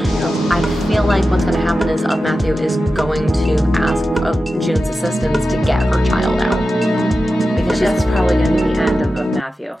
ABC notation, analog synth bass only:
X:1
M:4/4
L:1/16
Q:"Swing 16ths" 1/4=102
K:E
V:1 name="Analog synth bass" clef=bass
E,,, z2 E,,,2 z B,,,3 E,,,2 z E,,, z3 | E,,, z2 E,,,2 z B,,,3 E,,,2 z E,,, z3 | E,,, z2 E,,,2 z B,,,3 E,,,2 z E,,, z3 | E,,, z2 E,,,2 z B,,,3 E,,,2 z E,,, z3 |]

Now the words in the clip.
Yep. I feel like what's going to happen is Ofmatthew is going to ask uh, June's assistance to get her child out because And that's probably going to be the end of, Ofmatthew.